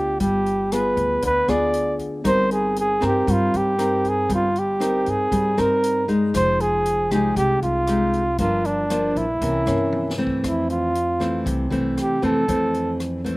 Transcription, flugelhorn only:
0, 0, Header, 1, 2, 480
1, 0, Start_track
1, 0, Tempo, 511945
1, 186, Time_signature, 4, 2, 24, 8
1, 12530, End_track
2, 0, Start_track
2, 0, Title_t, "Flugelhorn"
2, 0, Program_c, 0, 56
2, 0, Note_on_c, 0, 67, 84
2, 191, Note_off_c, 0, 67, 0
2, 196, Note_on_c, 0, 67, 81
2, 684, Note_on_c, 0, 71, 87
2, 698, Note_off_c, 0, 67, 0
2, 1155, Note_off_c, 0, 71, 0
2, 1174, Note_on_c, 0, 71, 93
2, 1402, Note_on_c, 0, 74, 88
2, 1416, Note_off_c, 0, 71, 0
2, 1874, Note_off_c, 0, 74, 0
2, 2129, Note_on_c, 0, 72, 104
2, 2341, Note_off_c, 0, 72, 0
2, 2367, Note_on_c, 0, 68, 80
2, 2580, Note_off_c, 0, 68, 0
2, 2626, Note_on_c, 0, 68, 90
2, 2831, Note_off_c, 0, 68, 0
2, 2870, Note_on_c, 0, 67, 79
2, 3113, Note_on_c, 0, 65, 83
2, 3127, Note_off_c, 0, 67, 0
2, 3345, Note_on_c, 0, 67, 86
2, 3359, Note_off_c, 0, 65, 0
2, 3833, Note_on_c, 0, 68, 84
2, 3847, Note_off_c, 0, 67, 0
2, 4049, Note_off_c, 0, 68, 0
2, 4073, Note_on_c, 0, 65, 83
2, 4305, Note_on_c, 0, 67, 78
2, 4319, Note_off_c, 0, 65, 0
2, 4778, Note_on_c, 0, 68, 77
2, 4792, Note_off_c, 0, 67, 0
2, 5257, Note_on_c, 0, 70, 77
2, 5271, Note_off_c, 0, 68, 0
2, 5721, Note_off_c, 0, 70, 0
2, 5964, Note_on_c, 0, 72, 100
2, 6197, Note_on_c, 0, 68, 88
2, 6211, Note_off_c, 0, 72, 0
2, 6671, Note_off_c, 0, 68, 0
2, 6684, Note_on_c, 0, 68, 82
2, 6898, Note_off_c, 0, 68, 0
2, 6911, Note_on_c, 0, 67, 96
2, 7131, Note_off_c, 0, 67, 0
2, 7149, Note_on_c, 0, 65, 88
2, 7830, Note_off_c, 0, 65, 0
2, 7870, Note_on_c, 0, 65, 88
2, 8118, Note_on_c, 0, 62, 78
2, 8132, Note_off_c, 0, 65, 0
2, 8602, Note_on_c, 0, 64, 78
2, 8616, Note_off_c, 0, 62, 0
2, 9554, Note_off_c, 0, 64, 0
2, 9821, Note_on_c, 0, 64, 72
2, 10028, Note_off_c, 0, 64, 0
2, 10039, Note_on_c, 0, 65, 77
2, 10715, Note_off_c, 0, 65, 0
2, 11261, Note_on_c, 0, 67, 81
2, 11468, Note_off_c, 0, 67, 0
2, 11483, Note_on_c, 0, 69, 83
2, 12158, Note_off_c, 0, 69, 0
2, 12530, End_track
0, 0, End_of_file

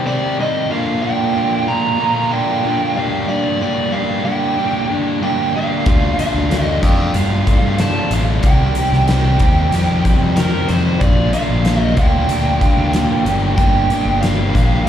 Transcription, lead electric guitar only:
0, 0, Header, 1, 2, 480
1, 0, Start_track
1, 0, Key_signature, -2, "minor"
1, 0, Tempo, 643777
1, 522, Time_signature, 4, 2, 24, 8
1, 11097, End_track
2, 0, Start_track
2, 0, Title_t, "Lead electric guitar"
2, 0, Program_c, 0, 29
2, 51, Note_on_c, 0, 74, 64
2, 270, Note_off_c, 0, 74, 0
2, 302, Note_on_c, 0, 75, 75
2, 516, Note_off_c, 0, 75, 0
2, 531, Note_on_c, 0, 77, 84
2, 750, Note_off_c, 0, 77, 0
2, 767, Note_on_c, 0, 79, 88
2, 1215, Note_off_c, 0, 79, 0
2, 1255, Note_on_c, 0, 82, 89
2, 1728, Note_on_c, 0, 79, 92
2, 1743, Note_off_c, 0, 82, 0
2, 2205, Note_off_c, 0, 79, 0
2, 2208, Note_on_c, 0, 77, 70
2, 2429, Note_off_c, 0, 77, 0
2, 2447, Note_on_c, 0, 74, 74
2, 2690, Note_off_c, 0, 74, 0
2, 2698, Note_on_c, 0, 74, 76
2, 2925, Note_on_c, 0, 77, 75
2, 2938, Note_off_c, 0, 74, 0
2, 3147, Note_off_c, 0, 77, 0
2, 3169, Note_on_c, 0, 79, 71
2, 3617, Note_off_c, 0, 79, 0
2, 3901, Note_on_c, 0, 79, 78
2, 4116, Note_off_c, 0, 79, 0
2, 4144, Note_on_c, 0, 77, 73
2, 4610, Note_off_c, 0, 77, 0
2, 4619, Note_on_c, 0, 77, 87
2, 4955, Note_off_c, 0, 77, 0
2, 4955, Note_on_c, 0, 75, 87
2, 5062, Note_off_c, 0, 75, 0
2, 5104, Note_on_c, 0, 79, 73
2, 5335, Note_off_c, 0, 79, 0
2, 5338, Note_on_c, 0, 77, 86
2, 5816, Note_on_c, 0, 81, 93
2, 5826, Note_off_c, 0, 77, 0
2, 6035, Note_off_c, 0, 81, 0
2, 6057, Note_on_c, 0, 77, 79
2, 6120, Note_off_c, 0, 77, 0
2, 6283, Note_on_c, 0, 79, 89
2, 6735, Note_off_c, 0, 79, 0
2, 6772, Note_on_c, 0, 79, 85
2, 7727, Note_on_c, 0, 70, 78
2, 7758, Note_off_c, 0, 79, 0
2, 7950, Note_off_c, 0, 70, 0
2, 7964, Note_on_c, 0, 72, 75
2, 8200, Note_off_c, 0, 72, 0
2, 8203, Note_on_c, 0, 74, 77
2, 8428, Note_off_c, 0, 74, 0
2, 8448, Note_on_c, 0, 77, 77
2, 8820, Note_off_c, 0, 77, 0
2, 8820, Note_on_c, 0, 75, 77
2, 8911, Note_off_c, 0, 75, 0
2, 8914, Note_on_c, 0, 79, 79
2, 10090, Note_off_c, 0, 79, 0
2, 10113, Note_on_c, 0, 79, 82
2, 10597, Note_off_c, 0, 79, 0
2, 10600, Note_on_c, 0, 77, 75
2, 11073, Note_off_c, 0, 77, 0
2, 11097, End_track
0, 0, End_of_file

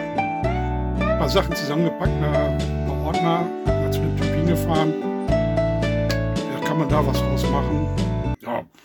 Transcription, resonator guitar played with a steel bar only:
0, 0, Header, 1, 2, 480
1, 0, Start_track
1, 0, Tempo, 539084
1, 387, Time_signature, 3, 2, 24, 8
1, 7430, End_track
2, 0, Start_track
2, 0, Title_t, "Resonator guitar played with a steel bar"
2, 0, Program_c, 0, 25
2, 0, Note_on_c, 0, 74, 69
2, 156, Note_off_c, 0, 74, 0
2, 161, Note_on_c, 0, 79, 74
2, 389, Note_off_c, 0, 79, 0
2, 393, Note_on_c, 0, 78, 77
2, 885, Note_off_c, 0, 78, 0
2, 896, Note_on_c, 0, 76, 70
2, 1343, Note_off_c, 0, 76, 0
2, 1347, Note_on_c, 0, 74, 61
2, 1683, Note_off_c, 0, 74, 0
2, 2085, Note_on_c, 0, 76, 86
2, 2791, Note_off_c, 0, 76, 0
2, 2794, Note_on_c, 0, 78, 86
2, 3276, Note_off_c, 0, 78, 0
2, 3279, Note_on_c, 0, 76, 76
2, 3751, Note_on_c, 0, 74, 60
2, 3770, Note_off_c, 0, 76, 0
2, 4436, Note_off_c, 0, 74, 0
2, 4733, Note_on_c, 0, 76, 86
2, 4950, Note_off_c, 0, 76, 0
2, 4961, Note_on_c, 0, 76, 88
2, 5187, Note_on_c, 0, 74, 83
2, 5203, Note_off_c, 0, 76, 0
2, 5422, Note_off_c, 0, 74, 0
2, 5426, Note_on_c, 0, 73, 80
2, 5891, Note_off_c, 0, 73, 0
2, 5894, Note_on_c, 0, 71, 64
2, 6361, Note_on_c, 0, 73, 80
2, 6396, Note_off_c, 0, 71, 0
2, 6621, Note_on_c, 0, 71, 62
2, 6622, Note_off_c, 0, 73, 0
2, 7306, Note_off_c, 0, 71, 0
2, 7430, End_track
0, 0, End_of_file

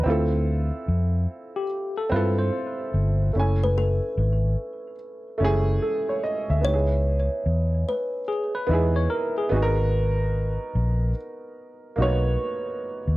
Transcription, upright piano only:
0, 0, Header, 1, 2, 480
1, 0, Start_track
1, 0, Tempo, 821918
1, 34, Time_signature, 4, 2, 24, 8
1, 7690, End_track
2, 0, Start_track
2, 0, Title_t, "Upright piano"
2, 0, Program_c, 0, 0
2, 0, Control_c, 0, 64, 127
2, 0, Note_on_c, 0, 71, 73
2, 21, Note_on_c, 0, 60, 82
2, 33, Note_on_c, 0, 64, 77
2, 43, Control_c, 0, 64, 0
2, 46, Note_on_c, 0, 65, 73
2, 58, Note_on_c, 0, 69, 85
2, 137, Control_c, 0, 64, 127
2, 183, Note_off_c, 0, 71, 0
2, 952, Note_off_c, 0, 60, 0
2, 958, Note_off_c, 0, 64, 0
2, 964, Note_off_c, 0, 65, 0
2, 971, Note_off_c, 0, 69, 0
2, 1222, Note_on_c, 0, 60, 83
2, 1235, Note_on_c, 0, 64, 75
2, 1247, Note_on_c, 0, 65, 79
2, 1261, Note_on_c, 0, 69, 97
2, 1922, Note_off_c, 0, 60, 0
2, 1928, Note_off_c, 0, 64, 0
2, 1934, Note_off_c, 0, 65, 0
2, 1941, Note_off_c, 0, 69, 0
2, 1944, Note_on_c, 0, 57, 67
2, 1957, Note_on_c, 0, 61, 62
2, 1961, Control_c, 0, 64, 0
2, 1969, Note_on_c, 0, 64, 59
2, 1982, Note_on_c, 0, 80, 78
2, 2062, Control_c, 0, 64, 127
2, 2874, Note_off_c, 0, 57, 0
2, 2880, Note_off_c, 0, 61, 0
2, 2886, Note_off_c, 0, 64, 0
2, 2893, Note_off_c, 0, 80, 0
2, 3141, Note_on_c, 0, 57, 85
2, 3155, Note_on_c, 0, 61, 80
2, 3166, Note_on_c, 0, 64, 77
2, 3180, Note_on_c, 0, 68, 103
2, 3401, Note_on_c, 0, 69, 65
2, 3407, Note_off_c, 0, 68, 0
2, 3547, Note_off_c, 0, 69, 0
2, 3557, Note_on_c, 0, 73, 68
2, 3633, Note_off_c, 0, 73, 0
2, 3641, Note_on_c, 0, 75, 75
2, 3787, Note_off_c, 0, 75, 0
2, 3797, Note_on_c, 0, 76, 67
2, 3841, Note_off_c, 0, 57, 0
2, 3848, Note_off_c, 0, 61, 0
2, 3854, Note_off_c, 0, 64, 0
2, 3861, Note_on_c, 0, 59, 70
2, 3874, Note_on_c, 0, 63, 61
2, 3882, Control_c, 0, 64, 0
2, 3885, Note_on_c, 0, 64, 61
2, 3898, Note_on_c, 0, 67, 58
2, 3936, Note_off_c, 0, 67, 0
2, 3936, Note_on_c, 0, 68, 74
2, 3995, Control_c, 0, 64, 127
2, 4022, Note_off_c, 0, 76, 0
2, 4792, Note_off_c, 0, 59, 0
2, 4799, Note_off_c, 0, 63, 0
2, 4804, Note_off_c, 0, 64, 0
2, 4830, Note_off_c, 0, 68, 0
2, 5062, Note_on_c, 0, 59, 85
2, 5076, Note_on_c, 0, 63, 76
2, 5088, Note_on_c, 0, 64, 86
2, 5101, Note_on_c, 0, 68, 89
2, 5535, Note_off_c, 0, 59, 0
2, 5544, Note_on_c, 0, 59, 92
2, 5548, Note_off_c, 0, 63, 0
2, 5557, Note_on_c, 0, 63, 86
2, 5561, Note_off_c, 0, 64, 0
2, 5561, Control_c, 0, 64, 0
2, 5567, Note_off_c, 0, 68, 0
2, 5569, Note_on_c, 0, 66, 84
2, 5582, Note_on_c, 0, 68, 79
2, 5618, Note_off_c, 0, 68, 0
2, 5620, Note_on_c, 0, 70, 104
2, 5675, Control_c, 0, 64, 127
2, 6474, Note_off_c, 0, 59, 0
2, 6480, Note_off_c, 0, 63, 0
2, 6486, Note_off_c, 0, 66, 0
2, 6512, Note_off_c, 0, 70, 0
2, 6984, Note_on_c, 0, 58, 72
2, 6996, Note_on_c, 0, 63, 76
2, 7008, Note_on_c, 0, 66, 78
2, 7020, Note_on_c, 0, 73, 94
2, 7021, Note_on_c, 0, 59, 86
2, 7039, Note_off_c, 0, 58, 0
2, 7689, Note_off_c, 0, 63, 0
2, 7690, Note_off_c, 0, 59, 0
2, 7690, Note_off_c, 0, 66, 0
2, 7690, Note_off_c, 0, 73, 0
2, 7690, End_track
0, 0, End_of_file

